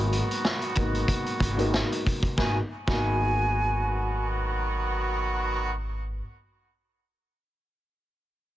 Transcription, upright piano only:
0, 0, Header, 1, 2, 480
1, 0, Start_track
1, 0, Key_signature, 5, "minor"
1, 0, Tempo, 645161
1, 1768, Time_signature, 4, 2, 24, 8
1, 6369, End_track
2, 0, Start_track
2, 0, Title_t, "Upright piano"
2, 0, Program_c, 0, 0
2, 0, Note_on_c, 0, 44, 102
2, 0, Note_on_c, 0, 54, 96
2, 0, Note_on_c, 0, 58, 83
2, 0, Note_on_c, 0, 59, 83
2, 0, Note_on_c, 0, 63, 102
2, 513, Note_off_c, 0, 44, 0
2, 516, Note_off_c, 0, 54, 0
2, 518, Note_off_c, 0, 58, 0
2, 520, Note_off_c, 0, 59, 0
2, 523, Note_off_c, 0, 63, 0
2, 563, Note_on_c, 0, 44, 96
2, 568, Note_on_c, 0, 54, 89
2, 573, Note_on_c, 0, 58, 88
2, 578, Note_on_c, 0, 59, 90
2, 583, Note_on_c, 0, 63, 108
2, 1124, Note_off_c, 0, 44, 0
2, 1127, Note_off_c, 0, 54, 0
2, 1129, Note_off_c, 0, 58, 0
2, 1132, Note_off_c, 0, 59, 0
2, 1134, Note_off_c, 0, 63, 0
2, 1168, Note_on_c, 0, 44, 89
2, 1172, Note_on_c, 0, 54, 88
2, 1177, Note_on_c, 0, 58, 85
2, 1182, Note_on_c, 0, 59, 84
2, 1187, Note_on_c, 0, 63, 105
2, 1719, Note_off_c, 0, 44, 0
2, 1721, Note_off_c, 0, 54, 0
2, 1723, Note_off_c, 0, 58, 0
2, 1726, Note_off_c, 0, 59, 0
2, 1729, Note_off_c, 0, 63, 0
2, 1766, Note_on_c, 0, 54, 88
2, 1769, Note_on_c, 0, 58, 83
2, 1771, Note_on_c, 0, 59, 82
2, 1773, Note_on_c, 0, 63, 96
2, 1909, Note_off_c, 0, 54, 0
2, 1911, Note_off_c, 0, 58, 0
2, 1912, Note_off_c, 0, 59, 0
2, 1913, Note_off_c, 0, 63, 0
2, 2139, Note_on_c, 0, 54, 86
2, 2140, Note_on_c, 0, 58, 79
2, 2143, Note_on_c, 0, 59, 78
2, 2146, Note_on_c, 0, 63, 97
2, 4610, Note_off_c, 0, 54, 0
2, 4611, Note_off_c, 0, 58, 0
2, 4614, Note_off_c, 0, 59, 0
2, 4617, Note_off_c, 0, 63, 0
2, 6369, End_track
0, 0, End_of_file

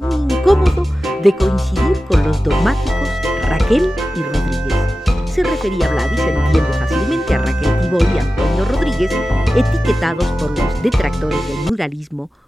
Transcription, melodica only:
0, 0, Header, 1, 2, 480
1, 0, Start_track
1, 0, Tempo, 733496
1, 1879, Time_signature, 4, 2, 24, 8
1, 7653, End_track
2, 0, Start_track
2, 0, Title_t, "Melodica"
2, 0, Program_c, 0, 22
2, 1890, Note_on_c, 0, 76, 117
2, 2339, Note_off_c, 0, 76, 0
2, 2374, Note_on_c, 0, 74, 89
2, 2591, Note_off_c, 0, 74, 0
2, 2610, Note_on_c, 0, 72, 83
2, 3299, Note_off_c, 0, 72, 0
2, 3811, Note_on_c, 0, 76, 117
2, 4260, Note_off_c, 0, 76, 0
2, 4302, Note_on_c, 0, 74, 101
2, 4535, Note_on_c, 0, 72, 88
2, 4538, Note_off_c, 0, 74, 0
2, 4766, Note_off_c, 0, 72, 0
2, 4776, Note_on_c, 0, 72, 96
2, 5222, Note_off_c, 0, 72, 0
2, 5252, Note_on_c, 0, 67, 88
2, 5583, Note_off_c, 0, 67, 0
2, 5735, Note_on_c, 0, 76, 112
2, 6214, Note_on_c, 0, 74, 94
2, 6222, Note_off_c, 0, 76, 0
2, 6430, Note_off_c, 0, 74, 0
2, 6452, Note_on_c, 0, 72, 74
2, 6557, Note_off_c, 0, 72, 0
2, 6692, Note_on_c, 0, 71, 85
2, 7139, Note_off_c, 0, 71, 0
2, 7171, Note_on_c, 0, 69, 80
2, 7502, Note_off_c, 0, 69, 0
2, 7653, End_track
0, 0, End_of_file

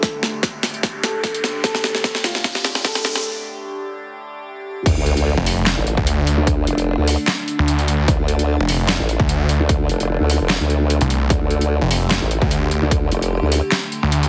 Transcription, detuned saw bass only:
0, 0, Header, 1, 2, 480
1, 0, Start_track
1, 0, Key_signature, -1, "minor"
1, 0, Tempo, 402685
1, 33, Time_signature, 4, 2, 24, 8
1, 17032, End_track
2, 0, Start_track
2, 0, Title_t, "Detuned saw bass"
2, 0, Program_c, 0, 39
2, 6402, Note_on_c, 0, 29, 94
2, 6861, Note_off_c, 0, 29, 0
2, 7121, Note_on_c, 0, 38, 95
2, 7581, Note_off_c, 0, 38, 0
2, 9043, Note_on_c, 0, 38, 97
2, 9502, Note_off_c, 0, 38, 0
2, 9522, Note_on_c, 0, 38, 101
2, 9615, Note_off_c, 0, 38, 0
2, 10242, Note_on_c, 0, 29, 97
2, 10701, Note_off_c, 0, 29, 0
2, 10962, Note_on_c, 0, 38, 97
2, 11421, Note_off_c, 0, 38, 0
2, 13122, Note_on_c, 0, 36, 100
2, 13455, Note_off_c, 0, 36, 0
2, 14082, Note_on_c, 0, 29, 97
2, 14541, Note_off_c, 0, 29, 0
2, 14800, Note_on_c, 0, 38, 95
2, 15260, Note_off_c, 0, 38, 0
2, 16723, Note_on_c, 0, 38, 97
2, 17032, Note_off_c, 0, 38, 0
2, 17032, End_track
0, 0, End_of_file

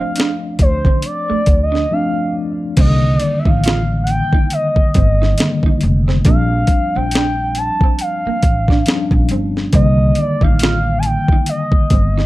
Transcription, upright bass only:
0, 0, Header, 1, 3, 480
1, 0, Start_track
1, 0, Tempo, 869565
1, 1529, Time_signature, 4, 2, 24, 8
1, 6765, End_track
2, 0, Start_track
2, 0, Title_t, "Upright bass"
2, 0, Program_c, 0, 32
2, 332, Note_on_c, 0, 38, 93
2, 449, Note_off_c, 0, 38, 0
2, 473, Note_on_c, 0, 50, 97
2, 556, Note_off_c, 0, 50, 0
2, 816, Note_on_c, 0, 38, 83
2, 1016, Note_off_c, 0, 38, 0
2, 1534, Note_on_c, 0, 36, 114
2, 1735, Note_off_c, 0, 36, 0
2, 1912, Note_on_c, 0, 33, 89
2, 2316, Note_off_c, 0, 33, 0
2, 2738, Note_on_c, 0, 31, 99
2, 2937, Note_off_c, 0, 31, 0
2, 3218, Note_on_c, 0, 29, 96
2, 3417, Note_off_c, 0, 29, 0
2, 3456, Note_on_c, 0, 34, 126
2, 3656, Note_off_c, 0, 34, 0
2, 3839, Note_on_c, 0, 34, 76
2, 4240, Note_off_c, 0, 34, 0
2, 4658, Note_on_c, 0, 33, 86
2, 4857, Note_off_c, 0, 33, 0
2, 5032, Note_on_c, 0, 34, 100
2, 5115, Note_off_c, 0, 34, 0
2, 5137, Note_on_c, 0, 31, 86
2, 5337, Note_off_c, 0, 31, 0
2, 5375, Note_on_c, 0, 36, 114
2, 5575, Note_off_c, 0, 36, 0
2, 5752, Note_on_c, 0, 33, 98
2, 6156, Note_off_c, 0, 33, 0
2, 6576, Note_on_c, 0, 31, 86
2, 6765, Note_off_c, 0, 31, 0
2, 6765, End_track
3, 0, Start_track
3, 0, Title_t, "Muted upright bass strokes"
3, 719, Note_on_c, 9, 29, 46
3, 774, Note_off_c, 9, 29, 0
3, 2632, Note_on_c, 9, 29, 43
3, 2688, Note_off_c, 9, 29, 0
3, 4558, Note_on_c, 9, 29, 49
3, 4613, Note_off_c, 9, 29, 0
3, 6472, Note_on_c, 9, 29, 47
3, 6527, Note_off_c, 9, 29, 0
3, 6765, End_track
0, 0, End_of_file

